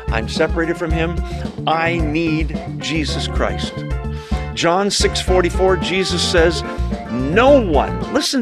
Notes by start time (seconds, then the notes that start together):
Already playing: A4
0.08 D2 F#4 C5 F#5, muted clean electric guitar stroke, kick, closed hi-hat, muted conga, low conga
0.17 G#4
0.22 F#3, muted clean electric guitar stroke, snare, closed hi-hat
0.35 F#3, muted clean electric guitar stroke, snare, high conga
0.49 muted clean electric guitar stroke, kick, snare, closed hi-hat, high conga
0.54 F4
0.63 F#4 C5 F5, closed hi-hat
0.76 F3, closed hi-hat
0.90 D2 F#4 C5 F5, kick, closed hi-hat, muted conga
1.04 muted clean electric guitar stroke, closed hi-hat
1.17 F#3, muted clean electric guitar stroke, kick, closed hi-hat, muted conga
1.30 D2 F3 F#4 C5 F5, closed hi-hat
1.45 snare, high conga
1.58 D3 A3, closed hi-hat
1.71 F#3 C4 F4 F#4 C5 F5, muted clean electric guitar stroke, closed hi-hat
1.85 C3 F#3, closed hi-hat
1.99 A2 F#4 C5 F5, kick, closed hi-hat
2.13 muted clean electric guitar stroke, closed hi-hat
2.26 D3 A3 F#4 C5 F5, closed hi-hat, muted conga
2.40 kick, snare, closed hi-hat
2.53 F#4 C5 F5, muted clean electric guitar stroke, snare, high conga
2.67 D3, muted clean electric guitar stroke, snare, closed hi-hat, high conga
2.80 C4 F#4 C5 F#5, closed hi-hat
2.94 C#2 C4, muted clean electric guitar stroke, closed hi-hat
3.08 D2 F#3 C4 F4 F#4 C5 F5, closed hi-hat, muted conga
3.22 muted clean electric guitar stroke, closed hi-hat
3.35 F#3 A4, muted clean electric guitar stroke, kick, closed hi-hat, muted conga
3.49 D2 F3 F#4 C5 F#5, closed hi-hat
3.63 muted fingered electric bass stroke, muted clean electric guitar stroke, snare, high conga
3.77 D3 A3, closed hi-hat
3.90 F#4 A4 C5 F5, muted clean electric guitar stroke, kick, closed hi-hat, low conga
4.04 D2 A3, closed hi-hat
4.31 D2 F#4 A4 C5 F#5, kick, snare, crash
5.00 D2 F#4 A4 C5 F5, kick, snare, crash
5.27 A#1 A3 A#3 C4 D4 F4 A4 C5 D5 F5, kick, crash, muted conga
5.40 muted clean electric guitar stroke, closed hi-hat
5.54 A#2 F3 G3 D4 F4 A4 A#4, kick, closed hi-hat, muted conga
5.67 D2 A3 C4 D4, muted clean electric guitar stroke, closed hi-hat
5.81 A#2 F3 A3 D4 F4 A4 D5 G5, snare, high conga
5.94 G4, muted clean electric guitar stroke, muted fingered electric bass stroke, closed hi-hat
6.09 F2 A3 C4 D4 F4 A4, muted clean electric guitar stroke, closed hi-hat
6.23 A#3 C4 D4 A4 D5 F5, closed hi-hat
6.36 D2 F4 A4 D5 F5, kick, closed hi-hat, muted conga
6.50 D4 F4 A#4, muted clean electric guitar stroke, closed hi-hat
6.63 A3 A#3 C4 D4 F4 A4 C5 D5 F5, open hi-hat, muted conga
6.77 A#1, muted clean electric guitar stroke, kick, snare, closed hi-hat
6.90 A3 A4 D5 F5, snare, high conga
7.05 A3 C4 D4 A#4 D5, snare, closed hi-hat, high conga
7.18 C2 A#2 F3, muted clean electric guitar stroke, closed hi-hat
7.31 A1 A3 C4 D4 A4 D5 F5, closed hi-hat
7.46 A#1 A3 A#3 C4 D4 F4 A4 C5, closed hi-hat, muted conga
7.60 muted clean electric guitar stroke, closed hi-hat
7.73 A#2 F3 G3 D4 F4 A4 A#4 D5 G5, kick, closed hi-hat, muted conga
7.87 A#1 A3 C4 D4, closed hi-hat
8.01 A#2 F3 A3 D4 F4 A4, snare, high conga
8.14 muted clean electric guitar stroke, muted fingered electric bass stroke, closed hi-hat